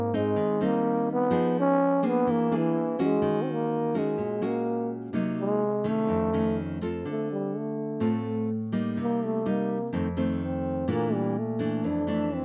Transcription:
Already playing: nylon-string guitar G#2, trombone A#3
0.14 trombone G#3, nylon-string guitar C4 D#4
0.36 nylon-string guitar D#3
0.61 nylon-string guitar G3 C4 D#4
0.65 trombone A#3
1.13 trombone B3
1.30 nylon-string guitar F3 B3 D#4 G#4
1.60 trombone C#4
2.03 nylon-string guitar A#3 D4 G#4
2.07 trombone B3
2.27 nylon-string guitar E3, trombone A#3
2.51 nylon-string guitar A#3 D4 G#4
2.56 trombone E3
2.99 nylon-string guitar G#3 C#4 F#4
3.04 trombone G#3
3.22 nylon-string guitar D#3
3.43 trombone C4
3.52 trombone A#3
3.94 nylon-string guitar G#3 C#4 F#4
3.99 trombone G#3
4.18 nylon-string guitar A#2
4.42 nylon-string guitar G#3 C#4 F#4
4.46 trombone A#3
5.13 nylon-string guitar C3 F#3 A#3 D#4
5.40 trombone G#3
5.84 nylon-string guitar D#3 A3 C#4, trombone A3
6.08 nylon-string guitar F2
6.33 nylon-string guitar D#3 A3 C#4
6.81 nylon-string guitar C4 F4 A4
7.05 nylon-string guitar D3
7.10 trombone A3
7.32 trombone G3
7.58 trombone A3
8.00 nylon-string guitar A2 A3 C4 F4
8.72 nylon-string guitar G3 A#3 D#4
8.97 nylon-string guitar C3
9.03 trombone A#3
9.24 trombone A3
9.46 nylon-string guitar G3 A#3 D#4
9.50 trombone A#3
9.93 nylon-string guitar F2 D#3 A3 C4
10.17 nylon-string guitar D#3 A3 C4
10.45 trombone C4
10.88 nylon-string guitar A#2 E3 A3 D4, trombone A#3
11.13 trombone G3
11.39 trombone A3
11.59 nylon-string guitar E3 A3 D4
11.84 nylon-string guitar F2, trombone D4
12.07 nylon-string guitar E3 A3 D4
12.34 trombone C4

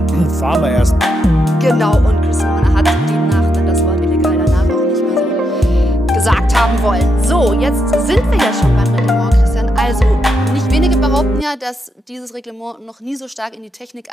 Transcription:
Already playing: 808-style bass D#2, ambient pad G3 A#3 D#4 F4
0.09 closed hi-hat
0.43 808-style bass D2
0.55 synth pluck D#5, closed hi-hat
0.78 808-style bass D#2, kick
1.01 synth pluck G5, clap, closed hi-hat
1.24 808-style bass D#3, kick, closed hi-hat
1.47 closed hi-hat
1.70 synth pluck F5, closed hi-hat
1.93 808-style bass D#2, kick, closed hi-hat
2.39 synth pluck G5, closed hi-hat
2.63 808-style bass D#2, kick
2.85 synth pluck F5, clap, closed hi-hat
2.97 808-style bass D#3
3.08 closed hi-hat
3.32 808-style bass D#2, closed hi-hat
3.54 closed hi-hat
3.78 closed hi-hat, swell
4.24 synth pluck D#5, closed hi-hat
4.47 808-style bass D#2, kick, open hi-hat
4.69 synth pluck C5
5.17 synth pluck D5
5.39 synth pluck C5
5.62 808-style bass A#1, ambient pad G#3 A#3 D4, kick, closed hi-hat
6.09 808-style bass F2, synth pluck G5, closed hi-hat
6.32 808-style bass A#1, kick, cross-stick
6.54 synth pluck F5, clap, closed hi-hat
6.78 closed hi-hat
7.01 808-style bass A#1, closed hi-hat
7.24 closed hi-hat
7.47 closed hi-hat
7.82 808-style bass G#1
7.93 synth pluck D5, closed hi-hat
8.16 808-style bass A#1, kick, cross-stick
8.39 synth pluck G5, clap, closed hi-hat
8.62 808-style bass A#2, kick, closed hi-hat
8.86 closed hi-hat
8.98 cross-stick
9.08 synth pluck F5, closed hi-hat
9.32 808-style bass G#1, ambient pad G3 G#3 C4, kick, closed hi-hat
9.78 synth pluck G#5, closed hi-hat
10.01 808-style bass G#1, kick, cross-stick
10.24 synth pluck G5, clap, closed hi-hat
10.35 808-style bass G#2
10.47 closed hi-hat
10.70 808-style bass G#1, closed hi-hat
10.93 closed hi-hat
11.16 closed hi-hat

